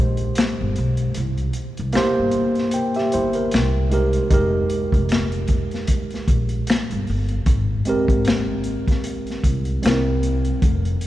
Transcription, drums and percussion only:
0.17 closed hi-hat soft
0.35 finger snap medium
0.35 snare loud
0.35 closed hi-hat medium
0.76 closed hi-hat medium
0.97 closed hi-hat soft
1.14 closed hi-hat medium
1.38 closed hi-hat soft
1.53 closed hi-hat medium
1.77 closed hi-hat soft
1.93 finger snap medium
1.93 snare loud
1.93 closed hi-hat medium
2.31 closed hi-hat soft
2.55 snare soft
2.55 closed hi-hat soft
2.71 closed hi-hat medium
2.94 snare soft
2.94 closed hi-hat soft
3.12 closed hi-hat medium
3.33 closed hi-hat soft
3.51 finger snap medium
3.51 snare loud
3.51 closed hi-hat medium
3.91 closed hi-hat medium
4.13 closed hi-hat soft
4.31 kick loud
4.31 closed hi-hat medium
4.70 closed hi-hat medium
4.92 kick medium
4.92 closed hi-hat soft
5.09 finger snap medium
5.09 snare medium
5.09 closed hi-hat medium
5.32 closed hi-hat soft
5.48 kick medium
5.48 closed hi-hat soft
5.71 snare soft
5.71 closed hi-hat soft
5.87 kick medium
5.87 closed hi-hat medium
6.10 snare soft
6.10 closed hi-hat soft
6.28 kick medium
6.28 closed hi-hat medium
6.49 closed hi-hat soft
6.67 finger snap medium
6.67 snare loud
6.67 closed hi-hat medium
6.91 closed hi-hat soft
7.07 open hi-hat soft
7.29 closed hi-hat soft
7.46 kick loud
7.46 closed hi-hat medium
7.85 closed hi-hat medium
8.08 kick medium
8.08 closed hi-hat soft
8.25 finger snap medium
8.25 snare loud
8.25 closed hi-hat medium
8.64 closed hi-hat soft
8.88 kick medium
8.88 snare soft
8.88 closed hi-hat soft
9.04 closed hi-hat medium
9.27 snare soft
9.27 closed hi-hat soft
9.44 kick medium
9.44 closed hi-hat medium
9.65 closed hi-hat soft
9.83 finger snap medium
9.83 snare loud
9.83 closed hi-hat medium
10.23 closed hi-hat soft
10.45 closed hi-hat soft
10.62 kick loud
10.62 closed hi-hat medium
10.85 closed hi-hat soft
11.01 closed hi-hat medium

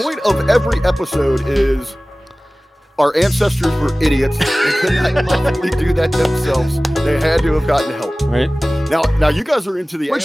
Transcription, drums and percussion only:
0.12 closed hi-hat medium
0.30 closed hi-hat medium
0.55 closed hi-hat soft
0.71 kick loud
0.71 cross-stick loud
0.71 closed hi-hat medium
0.96 closed hi-hat soft
1.13 closed hi-hat medium
1.37 closed hi-hat medium
1.55 kick medium
1.55 snare medium
3.22 closed hi-hat loud
3.22 crash loud
3.63 closed hi-hat medium
3.63 tambourine soft
3.88 closed hi-hat medium
4.04 kick loud
4.04 cross-stick loud
4.04 closed hi-hat medium
4.46 closed hi-hat medium
4.46 tambourine medium
4.71 closed hi-hat medium
4.87 closed hi-hat medium
5.29 closed hi-hat medium
5.29 tambourine medium
5.55 closed hi-hat soft
5.72 kick loud
5.72 cross-stick loud
5.72 closed hi-hat medium
6.12 open hi-hat medium
6.12 tambourine medium
6.37 closed hi-hat medium
6.54 closed hi-hat loud
6.96 closed hi-hat medium
6.96 tambourine soft
7.21 closed hi-hat medium
7.37 kick loud
7.37 cross-stick loud
7.37 closed hi-hat medium
7.78 closed hi-hat medium
7.78 tambourine medium
8.02 closed hi-hat medium
8.19 closed hi-hat medium
8.62 closed hi-hat medium
8.62 tambourine medium
8.86 closed hi-hat soft
9.03 kick loud
9.03 cross-stick loud
9.03 closed hi-hat medium
9.29 cross-stick medium

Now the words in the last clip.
point of every episode is our ancestors were idiots. They could not possibly do that themselves. They had to have gotten help. right? Now, now you guys are into the aliens.